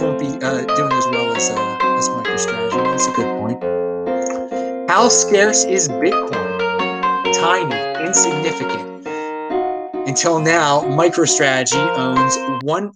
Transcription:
0.00 nylon-string guitar F3 A3 C4
0.45 nylon-string guitar F3 A3 C4
0.68 mandolin D#5
0.91 nylon-string guitar C3, mandolin C5
1.13 mandolin A#4
1.35 nylon-string guitar F#3 C4 D#4, mandolin C#5
1.56 mandolin C5
1.80 nylon-string guitar F#3 C4 D#4, mandolin C5
2.25 nylon-string guitar F#2, mandolin G#4
2.48 mandolin A#4
2.71 nylon-string guitar F#3 C4 D#4, mandolin C5
2.78 mandolin C5
2.85 mandolin C5
2.93 mandolin C5
2.99 mandolin C5
3.08 mandolin C5
3.14 nylon-string guitar F#3 C4, mandolin C5
3.18 nylon-string guitar D#4, mandolin C5
3.61 nylon-string guitar F2
4.06 nylon-string guitar A#3 C4 F4
4.51 nylon-string guitar A#3 C4 F4
4.97 nylon-string guitar F2
5.44 nylon-string guitar A3 C4 F4
5.88 nylon-string guitar A3 C4 F4
6.12 mandolin D#5
6.32 nylon-string guitar F#2, mandolin C5
6.59 mandolin A#4
6.78 nylon-string guitar F#3 A#3 C#4, mandolin C#5
7.03 mandolin C5
7.24 nylon-string guitar F#3 A#3 C#4, mandolin A#4
7.70 nylon-string guitar C#3, mandolin G#4
7.94 mandolin F#4
8.14 nylon-string guitar F#3 A#3 C#4, mandolin A#4
8.24 mandolin A#4
8.31 mandolin A#4
8.36 mandolin A#4
8.45 mandolin A#4
8.52 mandolin A#4
8.60 nylon-string guitar F#3 A#3 C#4, mandolin A#4
8.69 mandolin A#4
9.06 nylon-string guitar D#3
9.50 nylon-string guitar D#4 F4 F#4
9.93 nylon-string guitar D#4 F4 F#4
10.38 nylon-string guitar A#2
10.82 nylon-string guitar D#4 F4 F#4
11.26 nylon-string guitar D#4 F4 F#4
11.71 nylon-string guitar F3, mandolin A#4
12.16 nylon-string guitar C4 F4 A#4, mandolin C5

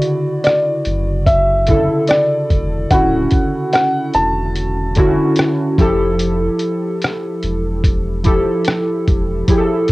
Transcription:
Already playing: synth keys C#3 D3 E4 F#4, felt piano D5
0.02 closed hi-hat
0.44 felt piano D5, cross-stick, closed hi-hat
0.85 sub bass F#1, closed hi-hat
1.26 felt piano E5, kick, closed hi-hat
1.67 synth keys C#3 D3 E4 A4, kick, closed hi-hat
2.07 felt piano D5, cross-stick, closed hi-hat
2.50 sub bass E1, kick, closed hi-hat
2.91 sub bass D1, synth keys D3 C#4 E4 F#4, felt piano F#5, kick, closed hi-hat
3.31 kick, closed hi-hat
3.73 felt piano F#5, cross-stick, closed hi-hat
4.14 sub bass E1, felt piano A5, closed hi-hat
4.56 closed hi-hat
4.95 synth keys D3 C#4 E4 F#4, kick, closed hi-hat
5.36 cross-stick, closed hi-hat
5.78 sub bass F1, synth keys F3 E4 G4 A4, kick, closed hi-hat
6.19 closed hi-hat
6.59 closed hi-hat
7.02 cross-stick, closed hi-hat
7.43 sub bass E1, closed hi-hat
7.84 kick, closed hi-hat
8.23 synth keys F3 E4 G4 A4, kick, closed hi-hat
8.65 cross-stick, closed hi-hat
9.08 sub bass E1, kick, closed hi-hat
9.48 synth keys F3 E4 G4 G#4, kick, closed hi-hat
9.57 synth keys A4
9.88 closed hi-hat

